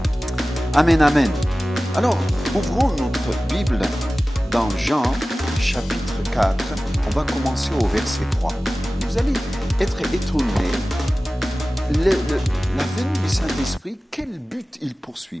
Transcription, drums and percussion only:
0.05 kick, closed hi-hat, ride
0.13 closed hi-hat
0.22 closed hi-hat, ride
0.39 snare, closed hi-hat, ride
0.48 closed hi-hat
0.56 snare, open hi-hat, ride
0.74 closed hi-hat, ride
0.91 kick, snare, closed hi-hat, ride
0.99 ride
1.08 snare, closed hi-hat, ride
1.25 open hi-hat, ride
1.34 snare
1.43 kick, closed hi-hat, ride
1.51 snare, closed hi-hat
1.60 closed hi-hat, ride
1.77 snare, closed hi-hat, ride
1.86 closed hi-hat
1.94 open hi-hat, ride
2.12 closed hi-hat, ride
2.20 snare
2.29 kick, closed hi-hat, open hi-hat
2.37 snare
2.46 snare, closed hi-hat, ride
2.63 open hi-hat, ride
2.80 kick, closed hi-hat, ride
2.89 closed hi-hat
2.98 closed hi-hat, ride
3.15 snare, closed hi-hat, ride
3.24 closed hi-hat
3.32 snare, open hi-hat, ride
3.49 closed hi-hat, ride
3.67 kick, closed hi-hat
3.84 snare, closed hi-hat, ride
3.93 snare, ride
4.01 open hi-hat
4.10 ride
4.18 kick, closed hi-hat, ride
4.27 snare, closed hi-hat
4.36 kick, closed hi-hat, ride
4.53 snare, closed hi-hat, ride
4.62 closed hi-hat
4.70 open hi-hat, ride
4.79 closed hi-hat
4.87 snare, closed hi-hat, ride
4.96 snare
5.05 kick, snare, closed hi-hat, ride
5.13 snare
5.22 snare, closed hi-hat, ride
5.30 snare
5.39 snare, open hi-hat, ride
5.44 snare, ride
5.48 snare, ride
5.52 snare, ride
5.56 kick, closed hi-hat, crash, ride
5.65 closed hi-hat
5.74 closed hi-hat, ride
5.91 snare, closed hi-hat, ride
5.99 closed hi-hat
6.08 snare, open hi-hat, ride
6.25 closed hi-hat, ride
6.43 kick, snare, closed hi-hat, ride
6.51 ride
6.60 snare, closed hi-hat, ride
6.77 open hi-hat, ride
6.86 snare
6.94 kick, closed hi-hat, ride
7.03 snare, closed hi-hat
7.12 kick, closed hi-hat, ride
7.29 snare, closed hi-hat, ride
7.37 closed hi-hat
7.46 open hi-hat, ride
7.63 closed hi-hat, ride
7.72 snare
7.80 kick, closed hi-hat, open hi-hat
7.89 snare
7.98 snare, closed hi-hat, ride
8.06 snare, ride
8.15 open hi-hat, ride
8.32 kick, closed hi-hat, ride
8.41 closed hi-hat
8.49 closed hi-hat, ride
8.67 snare, closed hi-hat, ride
8.75 closed hi-hat
8.84 snare, open hi-hat, ride
9.01 closed hi-hat, ride
9.18 kick, snare, closed hi-hat, ride
9.27 ride
9.36 snare, closed hi-hat, ride
9.53 open hi-hat, ride
9.62 snare
9.70 kick, closed hi-hat, ride
9.79 snare, closed hi-hat
9.87 kick, closed hi-hat, ride
10.05 snare, closed hi-hat, ride
10.13 closed hi-hat
10.22 open hi-hat, ride
10.39 closed hi-hat, ride
10.48 snare
10.56 kick, snare, closed hi-hat, ride
10.65 snare, ride
10.69 snare, ride
10.74 snare, closed hi-hat, ride
10.91 snare, open hi-hat, ride
11.00 snare, ride
11.08 kick, closed hi-hat, ride
11.17 closed hi-hat
11.25 closed hi-hat, ride
11.43 snare, closed hi-hat, ride
11.51 closed hi-hat
11.60 snare, open hi-hat, ride
11.77 closed hi-hat, ride
11.94 kick, snare, closed hi-hat, ride
12.03 ride
12.12 snare, closed hi-hat, ride
12.29 open hi-hat, ride
12.37 snare
12.46 kick, closed hi-hat, ride
12.55 snare, closed hi-hat
12.63 kick, closed hi-hat, ride
12.81 snare, closed hi-hat, ride
12.89 closed hi-hat
12.98 open hi-hat, ride
13.15 closed hi-hat, ride
13.24 snare
13.32 kick, closed hi-hat, open hi-hat
13.41 snare
13.50 snare, closed hi-hat, ride
13.58 snare, ride
13.67 open hi-hat, ride

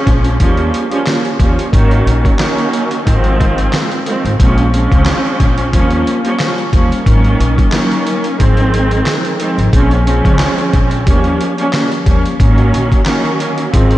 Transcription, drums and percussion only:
0.07 kick, closed hi-hat
0.24 closed hi-hat
0.40 kick, closed hi-hat
0.57 closed hi-hat
0.74 closed hi-hat
0.92 closed hi-hat
1.06 snare, clap, closed hi-hat
1.25 closed hi-hat
1.40 kick, closed hi-hat
1.59 closed hi-hat
1.73 kick, closed hi-hat
1.91 closed hi-hat
2.07 closed hi-hat
2.25 kick, closed hi-hat
2.39 snare, clap, closed hi-hat
2.58 closed hi-hat
2.73 closed hi-hat
2.91 closed hi-hat
3.07 kick, closed hi-hat
3.24 closed hi-hat
3.40 kick, closed hi-hat
3.58 closed hi-hat
3.73 snare, clap, closed hi-hat
3.91 closed hi-hat
4.06 closed hi-hat
4.25 closed hi-hat
4.40 kick, closed hi-hat
4.58 closed hi-hat
4.74 closed hi-hat
4.92 kick, closed hi-hat
5.05 snare, clap, closed hi-hat
5.25 closed hi-hat
5.40 kick, closed hi-hat
5.58 closed hi-hat
5.73 kick, closed hi-hat
5.90 closed hi-hat
6.07 closed hi-hat
6.25 closed hi-hat
6.39 snare, clap, closed hi-hat
6.58 closed hi-hat
6.73 kick, closed hi-hat
6.92 closed hi-hat
7.06 kick, closed hi-hat
7.24 closed hi-hat
7.40 closed hi-hat
7.58 kick, closed hi-hat
7.72 snare, clap, closed hi-hat
7.92 closed hi-hat
8.07 closed hi-hat
8.24 closed hi-hat
8.40 kick, closed hi-hat
8.57 closed hi-hat
8.74 closed hi-hat
8.91 closed hi-hat
9.06 snare, clap, closed hi-hat
9.25 closed hi-hat
9.40 closed hi-hat
9.59 closed hi-hat
9.73 kick, closed hi-hat
9.91 closed hi-hat
10.07 closed hi-hat
10.25 kick, closed hi-hat
10.39 snare, clap, closed hi-hat
10.58 closed hi-hat
10.73 kick, closed hi-hat
10.91 closed hi-hat
11.07 kick, closed hi-hat
11.24 closed hi-hat
11.41 closed hi-hat
11.58 closed hi-hat
11.73 snare, clap, closed hi-hat
11.92 closed hi-hat
12.06 kick, closed hi-hat
12.26 closed hi-hat
12.40 kick, closed hi-hat
12.58 closed hi-hat
12.74 closed hi-hat
12.92 kick, closed hi-hat
13.05 snare, clap, closed hi-hat
13.25 closed hi-hat
13.40 closed hi-hat
13.58 closed hi-hat
13.74 kick, closed hi-hat
13.91 closed hi-hat

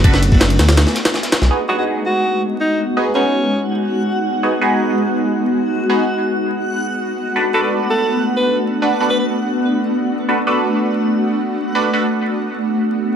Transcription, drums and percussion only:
0.04 kick, closed hi-hat, open hi-hat
0.14 snare, shaker
0.22 closed hi-hat
0.32 kick, open hi-hat
0.40 snare, closed hi-hat
0.50 closed hi-hat
0.59 snare, closed hi-hat, open hi-hat
0.69 snare, closed hi-hat
0.77 snare, closed hi-hat, shaker
0.87 snare
0.95 snare, closed hi-hat, shaker
1.05 snare, closed hi-hat
1.14 snare, shaker
1.23 snare, closed hi-hat, shaker
1.32 snare, closed hi-hat, shaker
1.41 snare, shaker

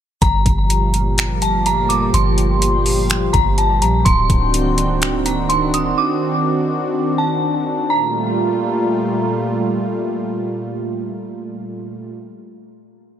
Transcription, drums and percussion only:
0.22 kick, closed hi-hat
0.46 kick, closed hi-hat
0.70 closed hi-hat
0.94 closed hi-hat
1.18 finger snap, closed hi-hat
1.42 closed hi-hat
1.66 closed hi-hat
1.90 closed hi-hat
2.14 closed hi-hat
2.38 closed hi-hat
2.62 closed hi-hat
2.86 open hi-hat
3.10 finger snap, closed hi-hat
3.34 kick, closed hi-hat
3.58 closed hi-hat
3.82 closed hi-hat
4.06 kick, closed hi-hat
4.30 kick, closed hi-hat
4.54 closed hi-hat
4.78 closed hi-hat
5.02 finger snap, closed hi-hat
5.26 closed hi-hat
5.50 closed hi-hat
5.74 closed hi-hat

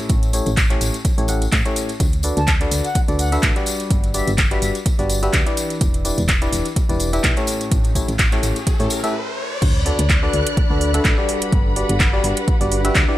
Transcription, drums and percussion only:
0.09 kick, closed hi-hat, tambourine
0.23 closed hi-hat, tambourine
0.33 open hi-hat, tambourine
0.46 closed hi-hat, tambourine
0.57 kick, clap, closed hi-hat, tambourine
0.70 clap, closed hi-hat, tambourine
0.81 open hi-hat, tambourine
0.94 closed hi-hat, tambourine
1.05 kick, closed hi-hat, tambourine
1.18 open hi-hat, tambourine
1.28 open hi-hat, tambourine
1.42 closed hi-hat, tambourine
1.52 kick, clap, closed hi-hat, tambourine
1.65 closed hi-hat, tambourine
1.76 open hi-hat, tambourine
1.89 closed hi-hat, tambourine
2.00 kick, closed hi-hat, tambourine
2.13 closed hi-hat, tambourine
2.23 open hi-hat, tambourine
2.37 closed hi-hat, tambourine
2.48 kick, clap, closed hi-hat, tambourine
2.61 closed hi-hat, tambourine
2.71 open hi-hat, tambourine
2.84 closed hi-hat, tambourine
2.95 kick, closed hi-hat, tambourine
3.08 closed hi-hat, tambourine
3.19 open hi-hat, tambourine
3.32 closed hi-hat, tambourine
3.43 kick, clap, closed hi-hat, tambourine
3.56 closed hi-hat, tambourine
3.66 open hi-hat, tambourine
3.80 closed hi-hat, tambourine
3.91 kick, closed hi-hat, tambourine
4.03 closed hi-hat, tambourine
4.14 open hi-hat, tambourine
4.27 closed hi-hat, tambourine
4.38 kick, clap, closed hi-hat, tambourine
4.51 closed hi-hat, tambourine
4.62 open hi-hat, tambourine
4.75 closed hi-hat, tambourine
4.86 kick, closed hi-hat, tambourine
4.99 open hi-hat, tambourine
5.09 open hi-hat, tambourine
5.23 closed hi-hat, tambourine
5.33 kick, clap, closed hi-hat, tambourine
5.47 closed hi-hat, tambourine
5.57 open hi-hat, tambourine
5.70 closed hi-hat, tambourine
5.81 kick, closed hi-hat, tambourine
5.94 closed hi-hat, tambourine
6.05 open hi-hat, tambourine
6.18 closed hi-hat, tambourine
6.28 kick, clap, closed hi-hat, tambourine
6.41 closed hi-hat, tambourine
6.52 open hi-hat, tambourine
6.65 closed hi-hat, tambourine
6.76 kick, closed hi-hat, tambourine
6.89 closed hi-hat, tambourine
7.00 open hi-hat, tambourine
7.13 closed hi-hat, tambourine
7.24 kick, clap, closed hi-hat, tambourine
7.36 closed hi-hat, tambourine
7.47 open hi-hat, tambourine
7.61 closed hi-hat, tambourine
7.71 kick, closed hi-hat, tambourine
7.84 closed hi-hat, tambourine
7.95 kick, open hi-hat, tambourine
8.08 closed hi-hat, tambourine
8.19 kick, clap, closed hi-hat, tambourine
8.32 clap, closed hi-hat, tambourine
8.43 open hi-hat, tambourine
8.56 closed hi-hat, tambourine
8.67 kick, closed hi-hat, tambourine
8.79 open hi-hat, tambourine
8.90 open hi-hat, tambourine
9.04 closed hi-hat, tambourine
9.62 kick, closed hi-hat, crash
9.86 open hi-hat
9.99 closed hi-hat
10.10 kick, clap, closed hi-hat
10.33 open hi-hat
10.47 closed hi-hat
10.57 kick, closed hi-hat
10.81 open hi-hat
10.94 closed hi-hat
11.05 kick, clap, closed hi-hat
11.29 open hi-hat
11.42 closed hi-hat
11.52 kick, closed hi-hat
11.76 open hi-hat
11.89 closed hi-hat
12.00 kick, clap, closed hi-hat
12.24 open hi-hat
12.37 closed hi-hat
12.48 kick, closed hi-hat
12.61 open hi-hat
12.72 open hi-hat
12.85 closed hi-hat
12.95 kick, clap, closed hi-hat

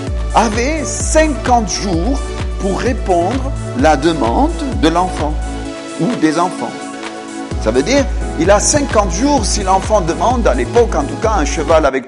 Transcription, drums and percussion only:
0.07 kick, closed hi-hat
0.19 clap, closed hi-hat
0.30 open hi-hat
0.53 kick, clap, closed hi-hat
0.65 closed hi-hat
0.77 open hi-hat
0.88 closed hi-hat
1.00 kick, closed hi-hat
1.12 closed hi-hat
1.23 open hi-hat
1.46 kick, clap, closed hi-hat
1.58 closed hi-hat
1.70 open hi-hat
1.93 kick, closed hi-hat
2.05 clap, closed hi-hat
2.16 open hi-hat
2.28 closed hi-hat
2.40 kick, clap, closed hi-hat
2.51 closed hi-hat
2.63 open hi-hat
2.75 closed hi-hat
2.86 kick, closed hi-hat
2.98 closed hi-hat
3.09 open hi-hat
3.21 closed hi-hat
3.33 kick, clap, closed hi-hat
3.44 closed hi-hat
3.56 open hi-hat
3.68 closed hi-hat
3.79 kick, closed hi-hat
3.91 clap, closed hi-hat
4.02 open hi-hat
4.14 closed hi-hat
4.26 kick, clap, closed hi-hat
4.37 closed hi-hat
4.49 open hi-hat
4.60 closed hi-hat
4.72 kick, closed hi-hat
4.84 closed hi-hat
4.95 open hi-hat
5.07 closed hi-hat
5.18 kick, clap, closed hi-hat
5.30 closed hi-hat
5.42 open hi-hat
5.53 closed hi-hat
5.65 closed hi-hat
5.77 clap, closed hi-hat
5.88 open hi-hat
6.00 closed hi-hat
6.12 clap, closed hi-hat
6.23 closed hi-hat
6.35 open hi-hat
6.47 closed hi-hat
6.58 closed hi-hat
6.70 closed hi-hat
6.81 open hi-hat
6.93 closed hi-hat
7.05 clap, closed hi-hat
7.16 closed hi-hat
7.28 open hi-hat
7.40 closed hi-hat
7.51 kick, closed hi-hat, ride, crash
7.63 clap, closed hi-hat
7.74 open hi-hat
7.86 closed hi-hat
7.98 kick, clap, closed hi-hat, ride
8.09 closed hi-hat
8.21 open hi-hat
8.33 closed hi-hat
8.44 kick, closed hi-hat, ride
8.56 closed hi-hat
8.68 open hi-hat
8.79 closed hi-hat
8.91 kick, clap, closed hi-hat, ride
9.03 closed hi-hat
9.14 open hi-hat
9.26 closed hi-hat
9.37 kick, closed hi-hat, ride
9.49 clap, closed hi-hat
9.61 open hi-hat
9.72 closed hi-hat
9.84 kick, clap, closed hi-hat, ride
9.96 closed hi-hat
10.07 open hi-hat
10.19 closed hi-hat
10.30 kick, closed hi-hat, ride
10.42 closed hi-hat
10.54 open hi-hat
10.65 closed hi-hat
10.77 kick, clap, closed hi-hat, ride
10.89 closed hi-hat
11.00 open hi-hat
11.12 closed hi-hat
11.23 kick, closed hi-hat, ride
11.35 clap, closed hi-hat
11.47 open hi-hat
11.58 closed hi-hat
11.70 kick, clap, closed hi-hat, ride
11.81 closed hi-hat

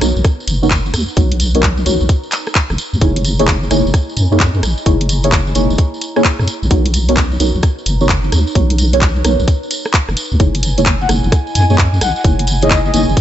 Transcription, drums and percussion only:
0.01 cross-stick, closed hi-hat, tambourine
0.17 tambourine
0.25 kick, cross-stick, closed hi-hat, tambourine
0.40 tambourine
0.47 closed hi-hat, tambourine
0.63 tambourine
0.71 kick, clap, closed hi-hat, tambourine
0.86 tambourine
0.94 cross-stick, closed hi-hat, tambourine
1.08 tambourine
1.17 kick, closed hi-hat, tambourine
1.31 closed hi-hat, tambourine
1.40 closed hi-hat, tambourine
1.55 closed hi-hat, tambourine
1.63 kick, clap, closed hi-hat, tambourine
1.77 tambourine
1.86 closed hi-hat, tambourine
2.01 tambourine
2.09 kick, closed hi-hat, tambourine
2.23 tambourine
2.31 clap, closed hi-hat, tambourine
2.47 cross-stick, tambourine
2.55 kick, clap, closed hi-hat, tambourine
2.70 cross-stick, tambourine
2.78 closed hi-hat, tambourine
2.93 tambourine
3.01 kick, closed hi-hat, tambourine
3.16 closed hi-hat, tambourine
3.25 closed hi-hat, tambourine
3.39 closed hi-hat, tambourine
3.48 kick, clap, closed hi-hat, tambourine
3.63 tambourine
3.71 cross-stick, closed hi-hat, tambourine
3.87 tambourine
3.94 kick, cross-stick, closed hi-hat, tambourine
4.09 tambourine
4.17 closed hi-hat, tambourine
4.32 tambourine
4.40 kick, clap, closed hi-hat, tambourine
4.54 tambourine
4.63 cross-stick, closed hi-hat, tambourine
4.78 tambourine
4.86 kick, closed hi-hat, tambourine
5.00 closed hi-hat, tambourine
5.09 closed hi-hat, tambourine
5.23 closed hi-hat, tambourine
5.32 kick, clap, closed hi-hat, tambourine
5.47 tambourine
5.55 closed hi-hat, tambourine
5.70 tambourine
5.78 kick, closed hi-hat, tambourine
5.94 tambourine
6.01 closed hi-hat, tambourine
6.16 cross-stick, tambourine
6.24 kick, clap, closed hi-hat, tambourine
6.39 cross-stick, tambourine
6.47 closed hi-hat, tambourine
6.63 tambourine
6.71 kick, closed hi-hat, tambourine
6.86 closed hi-hat, tambourine
6.94 closed hi-hat, tambourine
7.08 closed hi-hat, tambourine
7.16 kick, clap, closed hi-hat, tambourine
7.32 tambourine
7.40 closed hi-hat, tambourine
7.55 tambourine
7.63 kick, cross-stick, closed hi-hat, tambourine
7.78 tambourine
7.86 closed hi-hat, tambourine
8.01 tambourine
8.09 kick, clap, closed hi-hat, tambourine
8.24 tambourine
8.32 cross-stick, closed hi-hat, tambourine
8.47 tambourine
8.55 kick, closed hi-hat, tambourine
8.70 closed hi-hat, tambourine
8.78 closed hi-hat, tambourine
8.93 closed hi-hat, tambourine
9.02 kick, clap, closed hi-hat, tambourine
9.16 tambourine
9.24 cross-stick, closed hi-hat, tambourine
9.40 tambourine
9.48 kick, closed hi-hat, tambourine
9.63 tambourine
9.71 closed hi-hat, tambourine
9.85 cross-stick, tambourine
9.94 kick, clap, closed hi-hat, tambourine
10.09 cross-stick, tambourine
10.17 closed hi-hat, tambourine
10.32 tambourine
10.40 kick, closed hi-hat, tambourine
10.55 closed hi-hat, tambourine
10.63 closed hi-hat, tambourine
10.77 closed hi-hat, tambourine
10.86 kick, clap, closed hi-hat, tambourine
11.01 tambourine
11.09 cross-stick, closed hi-hat, tambourine
11.24 tambourine
11.32 kick, cross-stick, closed hi-hat, tambourine
11.47 tambourine
11.55 closed hi-hat, tambourine
11.70 tambourine
11.78 kick, clap, closed hi-hat, tambourine
11.94 tambourine
12.01 cross-stick, closed hi-hat, tambourine
12.16 tambourine
12.24 kick, closed hi-hat, tambourine
12.39 closed hi-hat, tambourine
12.47 closed hi-hat, tambourine
12.61 closed hi-hat, tambourine
12.71 kick, clap, closed hi-hat, tambourine
12.85 tambourine
12.94 closed hi-hat, tambourine
13.09 tambourine
13.17 kick, closed hi-hat, tambourine

